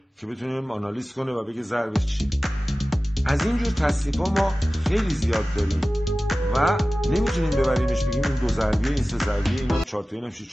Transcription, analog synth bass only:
2.20 2.29 C#2 medium
2.32 2.42 C#2 medium
2.68 2.78 C#2 medium
2.80 2.90 C#2 medium
3.17 3.26 C#2 medium
3.29 3.38 C#2 medium
3.65 3.75 B1 medium
3.77 3.87 C#2 medium
4.13 4.23 D#2 medium
4.25 4.35 D#2 medium
4.62 4.71 D#2 medium
4.74 4.84 D#2 medium
5.10 5.20 D#2 medium
5.22 5.32 D#2 medium
5.58 5.68 D#2 medium
5.71 5.80 D#2 medium
6.07 6.17 G#1 medium
6.19 6.29 G#1 medium
6.55 6.65 G#1 medium
6.67 6.77 G#1 medium
7.04 7.13 G#1 medium
7.16 7.26 G#1 medium
7.52 7.62 F#1 medium
7.64 7.74 G#1 medium
8.00 8.10 F#1 medium
8.12 8.22 F#1 medium
8.49 8.59 F#1 medium
8.61 8.71 F#1 medium
8.97 9.07 F#1 medium
9.09 9.19 F#1 medium
9.46 9.55 F#2 medium
9.58 9.67 F#1 medium

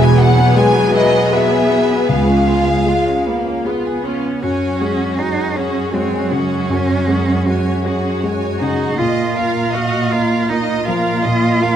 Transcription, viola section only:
0.00 2.10 F#3 medium
0.00 2.80 B3 medium
2.09 2.78 G#3 soft
2.88 3.24 G#3 soft
3.27 3.66 A#3 soft
3.65 4.04 B3 soft
4.05 4.44 C#4 soft
4.43 4.79 F#4 soft
4.82 5.20 G#4 soft
5.20 5.58 F#4 soft
5.56 5.95 G#4 soft
5.95 6.30 F#4 soft
6.32 6.71 G#4 soft
6.71 7.10 F#4 soft
7.09 7.48 G#4 soft
7.47 7.83 F#4 soft
7.85 8.23 G#4 soft
8.23 8.61 F#4 soft
8.60 8.98 G#4 soft
8.98 9.33 F4 soft
9.35 9.73 A#4 soft
9.74 10.11 F5 soft
10.12 10.49 A#4 soft
10.49 10.84 F4 soft
10.86 11.24 A#4 soft
11.24 11.62 F4 soft
11.62 11.75 A#4 soft

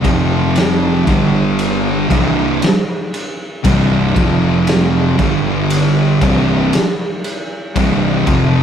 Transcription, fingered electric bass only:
0.04 1.03 F1 medium
1.07 2.06 G1 medium
2.10 2.58 C1 medium
3.65 4.13 C1 medium
4.16 5.15 F1 medium
5.19 6.18 G1 medium
6.22 6.69 C1 loud
7.76 8.24 C1 loud
8.27 8.62 F1 medium

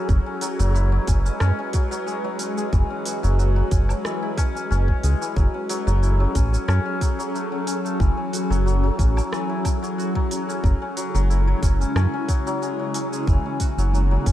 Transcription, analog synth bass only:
0.09 0.20 F#1 loud
0.59 0.99 F#1 medium
1.08 1.30 F#1 medium
1.41 1.52 F#2 medium
2.73 2.84 F#1 loud
3.24 3.63 F#1 medium
3.72 3.94 F#1 medium
4.71 4.93 F#1 medium
5.04 5.15 C#2 medium
5.36 5.48 F#1 loud
5.87 6.27 F#1 medium
6.35 6.57 A1 medium
6.68 6.80 F#2 medium
8.00 8.11 F#1 loud
8.50 8.90 F#1 medium
8.99 9.21 A1 medium
10.64 10.75 F#1 loud
11.15 11.54 F#1 medium
11.63 11.85 F#1 medium
11.96 12.07 F#2 medium
13.28 13.39 F#1 loud
13.77 14.17 F#1 medium
14.26 14.32 F#1 medium

